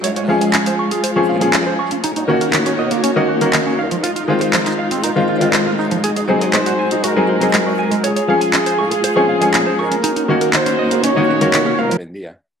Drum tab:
HH |xx-xxx-xx--xx--x|xx-xxx-xx--xx--x|xx-xxx-xx--xx--x|xx-xxx-xx--xx--x|
CP |----x-------x---|----x-------x---|----xx------x---|----x-------x---|

HH |xx-xxx-xx--xx--x|xx-xxx-xx--xx--x|
CP |----x-------x---|----x-------x---|